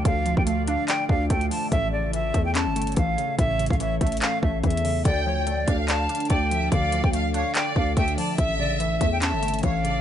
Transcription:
Already playing: ambient pad D3 A3 F4 D5, synth pluck F3 A3 D4 D5
0.05 808-style bass D2, synth pluck D3, flute F5, kick, closed hi-hat
0.26 synth pluck F3, closed hi-hat
0.37 808-style bass D2, flute G5, kick
0.47 synth pluck A3, flute F5, closed hi-hat
0.67 synth pluck D4, flute F5, closed hi-hat
0.88 synth pluck D5, flute G5, clap, closed hi-hat
1.09 808-style bass D2, synth pluck D4, flute F5, kick
1.30 808-style bass D2, synth pluck A3, flute G5, kick, closed hi-hat
1.41 closed hi-hat
1.50 synth pluck F3, flute A5, open hi-hat
1.71 808-style bass A1, synth pluck A2, ambient pad A4 C#5, flute E5, kick, closed hi-hat
1.92 synth pluck C#3, flute D5
2.13 synth pluck E3, flute E5, closed hi-hat
2.34 808-style bass E2, synth pluck A3, kick, closed hi-hat
2.45 flute G5
2.55 synth pluck C#4, flute A5, clap, closed hi-hat
2.66 808-style bass G1
2.76 synth pluck A3, closed hi-hat
2.82 closed hi-hat
2.87 closed hi-hat
2.92 closed hi-hat
2.96 808-style bass A1, synth pluck E3, flute F5, kick, closed hi-hat
3.18 synth pluck C#3, closed hi-hat
3.38 808-style bass A1, synth pluck A2, flute E5, kick, closed hi-hat
3.59 synth pluck C#3, closed hi-hat
3.66 flute F5, closed hi-hat
3.70 808-style bass A1, kick, closed hi-hat
3.80 synth pluck E3, flute E5, closed hi-hat
4.01 808-style bass A1, synth pluck A3, flute E5, kick, closed hi-hat
4.07 closed hi-hat
4.12 closed hi-hat
4.17 closed hi-hat
4.22 synth pluck C#4, flute F5, clap, closed hi-hat
4.43 808-style bass A1, synth pluck A3, flute E5, kick
4.64 808-style bass E2, synth pluck E3, flute E5, kick, closed hi-hat
4.70 closed hi-hat
4.77 closed hi-hat
4.84 synth pluck C#3, open hi-hat
5.05 808-style bass D2, synth pluck D3, ambient pad D3 D4 F5, flute D5, violin section G5, kick, closed hi-hat
5.26 synth pluck F3, flute C#5
5.47 synth pluck A3, flute D5, closed hi-hat
5.68 808-style bass D2, synth pluck D4, violin section F5, kick, closed hi-hat
5.79 flute F5
5.88 synth pluck D5, flute A5, clap, closed hi-hat
6.09 synth pluck D4, closed hi-hat
6.15 closed hi-hat
6.20 closed hi-hat
6.25 closed hi-hat
6.30 808-style bass D2, synth pluck A3, violin section D5, flute G5, kick, closed hi-hat
6.51 synth pluck F3, violin section E5, closed hi-hat
6.72 808-style bass D2, synth pluck D3, violin section D5, flute F5, kick, closed hi-hat
6.92 synth pluck F3, closed hi-hat
7.04 808-style bass D2, flute G5, kick
7.13 synth pluck A3, violin section F5, flute F5, closed hi-hat
7.34 synth pluck D4, violin section C#5, flute F5, closed hi-hat
7.55 synth pluck D5, violin section D5, flute G5, clap, closed hi-hat
7.76 808-style bass D2, synth pluck D4, flute F5, kick
7.97 808-style bass D2, synth pluck A3, violin section E5, flute G5, kick, closed hi-hat
8.08 closed hi-hat
8.17 synth pluck F3, violin section D5, flute A5, open hi-hat
8.38 808-style bass A1, synth pluck A2, ambient pad A3 A4 C#5, flute E5, violin section E5, kick, closed hi-hat
8.59 synth pluck C#3, flute D5
8.80 synth pluck E3, flute E5, closed hi-hat
9.01 808-style bass E2, synth pluck A3, violin section E5, kick, closed hi-hat
9.12 flute G5
9.22 synth pluck C#4, flute A5, clap, closed hi-hat
9.33 808-style bass G1
9.43 synth pluck A3, closed hi-hat
9.48 closed hi-hat
9.54 closed hi-hat
9.59 closed hi-hat
9.63 808-style bass A1, synth pluck E3, violin section C#5, flute F5, kick, closed hi-hat
9.84 synth pluck C#3, violin section D5, closed hi-hat

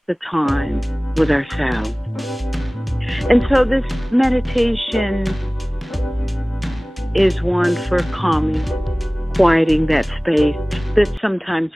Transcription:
0.44 felt piano C4 D4, closed hi-hat
0.48 detuned saw bass A1, felt piano G4 B4, kick
0.83 closed hi-hat
1.17 snare, closed hi-hat
1.50 detuned saw bass A1, closed hi-hat
1.72 snare
1.85 closed hi-hat
2.06 detuned saw bass A2
2.15 felt piano C4 D4, open hi-hat
2.21 felt piano G4 B4
2.39 detuned saw bass A1, closed hi-hat
2.53 snare, closed hi-hat
2.74 detuned saw bass A2
2.87 kick, closed hi-hat
3.09 detuned saw bass A1, snare
3.18 felt piano D4 F#4, kick, closed hi-hat
3.23 felt piano G4 B4
3.41 kick
3.55 closed hi-hat
3.90 snare, closed hi-hat
4.23 detuned saw bass E1, closed hi-hat
4.45 snare
4.58 detuned saw bass D1, closed hi-hat
4.88 felt piano D4 F#4
4.92 detuned saw bass B1, felt piano G4 B4, closed hi-hat
5.13 detuned saw bass G1
5.26 snare, closed hi-hat
5.60 detuned saw bass E1, closed hi-hat
5.81 snare
5.90 felt piano C4 D4, kick, closed hi-hat
5.94 detuned saw bass A1, felt piano G4 B4
6.28 closed hi-hat
6.62 snare, closed hi-hat
6.96 detuned saw bass A1, closed hi-hat
7.18 snare
7.30 closed hi-hat
7.51 detuned saw bass A2
7.60 felt piano C4 D4
7.64 felt piano G4 B4, open hi-hat
7.85 detuned saw bass A1, closed hi-hat
7.98 snare, closed hi-hat
8.19 detuned saw bass A2
8.32 kick, closed hi-hat
8.54 detuned saw bass A1, snare
8.63 detuned saw bass E1, felt piano D4 F#4, kick, closed hi-hat
8.68 felt piano G4 B4
8.87 kick
9.01 closed hi-hat
9.35 snare, closed hi-hat
9.69 detuned saw bass E1, closed hi-hat
9.90 snare
10.03 detuned saw bass D1, closed hi-hat
10.33 felt piano D4 F#4
10.37 detuned saw bass B1, felt piano G4 B4, closed hi-hat
10.58 detuned saw bass G1
10.71 snare, closed hi-hat
11.05 detuned saw bass E1, closed hi-hat

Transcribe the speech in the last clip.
the time with ourselves. And so this meditation is one for calming and quieting that space that sometimes